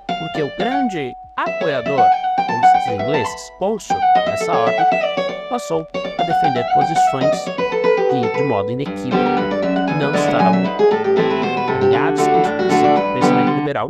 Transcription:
0.09 F5
0.34 D5
0.60 F5
0.71 F#5
1.46 E5
1.61 C#5
1.71 D5
1.86 E5
1.98 F#5
2.12 G5
2.24 F#5
2.38 G5
2.48 A5
2.63 F#5
2.74 G5
2.88 B4
2.99 E5
3.14 A5
3.24 B5
3.90 G5
4.02 F#5
4.15 D#5
4.26 E5
4.40 A4
4.53 C#5
4.66 E5
4.78 F#5
4.92 E5
5.03 D5
5.17 C#5
5.29 D5
5.94 C#5
6.04 D5
6.19 F5
6.30 F#5
6.44 G5
6.56 E5
6.70 F#5
6.81 G5
6.96 F#5
7.07 E5
7.21 D#5
7.32 D5
7.46 C#5
7.58 B4
7.72 A4
7.84 B4
7.97 G4
8.09 F#4
8.23 A4
8.34 B4
8.85 G2
9.11 D3 G3 B3 G4 C5
9.26 A#4
9.37 G2 B4
9.51 D5
9.62 F#2 E5
9.76 F#5
9.87 E2 G#5
10.03 B4
10.13 D3 G#3 B3 E4 D5
10.28 F#5
10.39 F#2 G#5
10.53 E5
10.64 G#2 B4
10.79 G#4
10.91 A2 A4
11.04 G4
11.16 E3 A3 C4 E4 A4
11.30 B4
11.42 B2 C5
11.57 B4
11.68 C3 A4
11.81 G4
11.93 D3 F#4
12.18 D3 A3 D4 F#4
12.34 E4
12.44 A2 D4
12.59 F#4
12.69 D3 A3 D4 F#4 A4
12.84 D5
12.95 G2 B4
13.21 D3 G3 B3 G4
13.47 D3

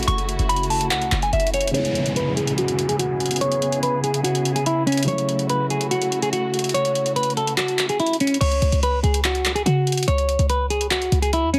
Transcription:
Already playing: C#3 E3 F#3 A3 E4 F#4
0.03 closed hi-hat
0.08 F#1 C#6, closed hi-hat
0.18 closed hi-hat
0.29 closed hi-hat
0.39 F#1, closed hi-hat
0.49 B5, closed hi-hat
0.56 closed hi-hat
0.63 closed hi-hat
0.70 A5, open hi-hat
0.81 closed hi-hat
0.91 C#2 F#5, clap, closed hi-hat
1.02 closed hi-hat
1.12 F#1, clap, closed hi-hat
1.22 G#5, closed hi-hat
1.33 F#1 E5, closed hi-hat
1.40 closed hi-hat
1.47 closed hi-hat
1.54 C#5, closed hi-hat
1.61 closed hi-hat
1.68 C#3, closed hi-hat
1.73 C#3 G#3 B3 E4 G#4 C#5, closed hi-hat, downlifter
1.78 E4
1.85 closed hi-hat
1.95 closed hi-hat
2.06 closed hi-hat
2.16 B4, closed hi-hat
2.37 G#4, closed hi-hat
2.47 closed hi-hat
2.58 F#4, closed hi-hat
2.68 closed hi-hat
2.79 closed hi-hat
2.89 G#4, closed hi-hat
2.99 F#4, closed hi-hat
3.20 closed hi-hat
3.26 closed hi-hat
3.31 closed hi-hat
3.36 closed hi-hat
3.41 C#5, closed hi-hat
3.52 closed hi-hat
3.62 closed hi-hat
3.72 closed hi-hat
3.83 B4, closed hi-hat
4.04 G#4, closed hi-hat
4.14 closed hi-hat
4.24 F#4, closed hi-hat
4.35 closed hi-hat
4.45 closed hi-hat
4.56 G#4, closed hi-hat
4.66 E4, closed hi-hat
4.87 C#4, closed hi-hat
4.92 closed hi-hat
4.97 closed hi-hat
5.03 C#3, closed hi-hat
5.07 F#3 A3 F#4 C#5, closed hi-hat
5.11 E4
5.18 closed hi-hat
5.29 closed hi-hat
5.39 closed hi-hat
5.50 B4, closed hi-hat
5.70 G#4, closed hi-hat
5.81 closed hi-hat
5.91 F#4, closed hi-hat
6.02 closed hi-hat
6.12 closed hi-hat
6.22 G#4, closed hi-hat
6.33 F#4, closed hi-hat
6.54 closed hi-hat
6.59 closed hi-hat
6.64 closed hi-hat
6.69 closed hi-hat
6.74 C#5, closed hi-hat
6.85 closed hi-hat
6.95 closed hi-hat
7.06 closed hi-hat
7.16 B4, closed hi-hat
7.23 closed hi-hat
7.30 closed hi-hat
7.37 A4, closed hi-hat
7.47 closed hi-hat
7.57 F#4, clap, closed hi-hat
7.68 closed hi-hat
7.79 clap, closed hi-hat
7.89 G#4, closed hi-hat
8.00 E4, closed hi-hat
8.06 closed hi-hat
8.13 closed hi-hat
8.20 C#4, closed hi-hat
8.27 closed hi-hat
8.34 closed hi-hat
8.41 C#2 C#5, closed hi-hat, crash
8.52 closed hi-hat
8.62 C#2, closed hi-hat
8.72 C#2, closed hi-hat
8.83 B4, closed hi-hat
9.04 C#2 G#4, closed hi-hat
9.14 closed hi-hat
9.24 F#4, clap, closed hi-hat
9.35 closed hi-hat
9.45 clap, closed hi-hat
9.55 G#4, closed hi-hat
9.66 C#3 F#4, closed hi-hat
9.87 closed hi-hat
9.92 closed hi-hat
9.97 closed hi-hat
10.03 closed hi-hat
10.08 C#2 C#5, closed hi-hat
10.18 closed hi-hat
10.29 closed hi-hat
10.39 C#2, closed hi-hat
10.50 B4, closed hi-hat
10.70 G#4, closed hi-hat
10.81 closed hi-hat
10.91 F#4, clap, closed hi-hat
11.02 closed hi-hat
11.12 C#2, closed hi-hat
11.22 G#4, closed hi-hat
11.33 E4, closed hi-hat
11.43 E2
11.54 C#4, closed hi-hat

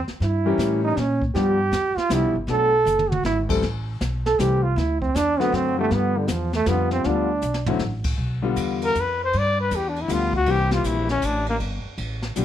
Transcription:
0.08 muted upright bass stroke, snare
0.20 G2 E4, brush sweep, snare
0.45 E3 G3 C#4 G4 A#4
0.58 A2, snare, hi-hat pedal
0.84 D#4
0.97 A#2 C#4, snare
1.22 kick
1.35 G2 F3 G3 B3 D4 G4, brush sweep, snare
1.72 F2, snare, hi-hat pedal
1.96 F4, muted upright bass stroke, snare
2.09 C2 F3 G3 B3 D4 E4 G4, snare, hi-hat pedal
2.23 B1
2.35 G1
2.47 B1 F#3 A3 B3 D4 A4, brush sweep, snare
2.85 F#1, hi-hat pedal, mid tom
2.99 mid tom
3.10 F#4, mid tom
3.24 G#1 E4, snare
3.49 E3 G3 A3 C4 A4, kick, crash
3.62 A1, brush sweep, snare
4.01 B1, snare, hi-hat pedal
4.26 A4, snare
4.39 C2 E3 G3 A3 C4 G4, snare, hi-hat pedal
4.63 F4
4.76 D2 E4, brush sweep, snare
5.01 C4, kick
5.15 E2 D4, snare, hi-hat pedal
5.39 D3 F#3 A3 B3 C4 F#4, snare
5.52 F#2 C4, snare
5.78 D3 F3 G3 A3 B3 G4
5.91 G2 B3, brush sweep, snare
6.18 D3
6.28 E2 F3, snare, hi-hat pedal
6.53 A3, snare
6.66 F2 D3 F3 G3 B3 F4, snare, hi-hat pedal
6.91 C4, snare
7.04 D2 D3 F3 G3 B3 D4 F4, brush sweep, snare
7.42 B1, hi-hat pedal
7.54 snare
7.66 D3 F#3 A3 C4 E4, floor tom
7.79 A1, snare
8.04 kick, crash
8.18 B1
8.42 D3 G3 B3 F4
8.56 E2, hi-hat pedal, ride
8.82 A#4, ride
8.95 F2, hi-hat pedal
9.00 B4
9.24 C5
9.33 G2, ride
9.38 D5
9.60 B4
9.71 E2, hi-hat pedal, ride
9.76 G4
9.89 D4
9.96 ride
10.01 E4
10.08 D2 D3 F3 G3 B3 F4, hi-hat pedal, ride
10.13 F4
10.33 F#4, kick
10.46 C2 E3 G3 A#3 C4 G4, ride
10.51 G4
10.71 F4, snare
10.84 A#1 E4, hi-hat pedal, ride
11.09 C#4, snare, ride
11.22 A1 D4, hi-hat pedal, ride
11.46 A#3, ride
11.60 G1, ride
11.85 muted upright bass stroke
11.98 A1, ride
12.22 snare
12.36 B1 F3 G3 B3 D4 G4, hi-hat pedal, ride

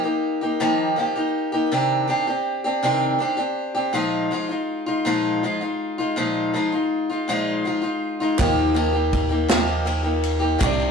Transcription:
0.04 A#3 D#4 G4
0.41 A#3 D#4 G4
0.60 D#3 F3 A#3 D#4 G4
0.96 F3 A#3 D#4 G4
1.15 A#3 D#4 G4
1.52 A#3 D#4 G4
1.72 C3 D#3 C4 D4 G4
2.08 D#3 C4 D4 G4
2.27 C4 D4 G4
2.64 C4 D4 G4
2.83 C3 D#3 C4 D4 G4
3.19 D#3 C4 D4 G4
3.37 C4 D4 G4
3.75 C4 D4 G4
3.93 A#2 F3 G#3 D#4 F4
4.31 F3 G#3 D#4 F4
4.49 G#3 D#4 F4
4.86 G#3 D#4 F4
5.05 A#2 F3 G#3 D#4 F4
5.43 F3 G#3 D#4 F4
5.61 G#3 D#4 F4
5.98 G#3 D#4 F4
6.16 A#2 F3 G#3 D#4 F4
6.54 F3 G#3 D#4 F4
6.72 G#3 D#4 F4
7.10 G#3 D#4 F4
7.28 A#2 F3 G#3 D#4 F4
7.65 F3 G#3 D#4 F4
7.82 G#3 D#4 F4
8.20 G#3 D#4 F4
8.37 D#2 D#3 F3 A#3 D#4 F4 G4 D#5, kick, clap, ride
8.59 clap
8.74 F3 A#3 D#4 G4, ride
8.93 A#3 D#4 G4
9.13 kick, ride
9.29 A#3 D#4 G4
9.48 D#2 D#3 F3 A#3 D#4 G4, snare, clap, ride
9.68 clap
9.85 F3 A#3 D#4 G4, clap, ride
10.03 A#3 D#4 G4
10.23 ride
10.40 A#3 D#4 G4
10.59 C2 C3 D#3 C4 D4 D#4 G4, kick, clap, ride
10.63 G4 D5
10.81 clap

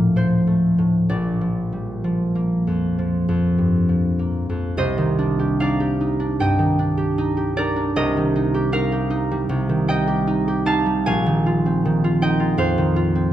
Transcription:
Already playing: D2 A2 A#2 F3 A3 F5
0.16 F3 C5
0.47 A3
0.78 A2
1.09 A#1 D5
1.41 F3
1.72 G3
2.04 F3
2.35 A#3
2.67 F2
2.99 F3
3.29 F2
3.58 G2
3.89 F3
4.19 A#3
4.49 F2
4.77 C2 C5 D#5
4.98 D#3
5.19 D4
5.39 G4
5.60 D#4 D5 F5
5.80 G4
6.01 D#4
6.20 D4
6.40 G2 D#5 G5
6.59 D#3
6.79 D4
6.97 G4
7.18 D#4
7.37 G4
7.56 D#4 A#4 D5
7.76 D4
7.96 C2 A#4 D#5
8.17 D#3
8.36 D#4
8.54 G4
8.72 D#4 A#4 F5
8.92 G4
9.10 D#4
9.31 G3
9.49 C2
9.69 D#3
9.88 D#4 D#5 G5
10.07 G4
10.27 D#4
10.48 G4
10.66 D#4 F5 A5
10.86 G3
11.06 A#1 F5 G#5
11.26 D#3
11.46 F4
11.66 C4
11.85 D#3
12.04 F4
12.22 D#4 D#5 G5
12.40 F4
12.58 F2 C5 F5
12.78 D#3
12.96 F4
13.15 C4

